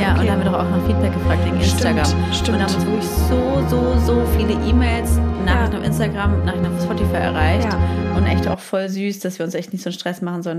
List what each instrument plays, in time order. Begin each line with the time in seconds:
0.09 analog synth bass F2, cello section F2, viola section F3 C4, ambient pad F3 G#3 G#4 F5, violin section F4 G#4 C5
0.47 analog synth bass F3
0.86 analog synth bass F2
1.24 analog synth bass F2
1.62 analog synth bass F2, violin section G#5
2.01 analog synth bass F2
2.40 analog synth bass F2
2.78 analog synth bass F3
3.16 analog synth bass D#2, cello section D#2, ambient pad A#3 D#5, viola section D#4, violin section A#4 F#5
3.55 analog synth bass D#3
3.93 analog synth bass D#2
4.32 analog synth bass D#2
4.71 analog synth bass D#2
5.09 analog synth bass D#2
5.47 analog synth bass D#2
5.87 analog synth bass D#3
6.24 cello section F2, analog synth bass F2, ambient pad F3 G#3 G#4 C5, viola section F3 C4, violin section F4 G#4 C5
6.64 analog synth bass F3
7.02 analog synth bass F2
7.40 analog synth bass F2
7.79 analog synth bass F2, violin section G#5
8.18 analog synth bass F2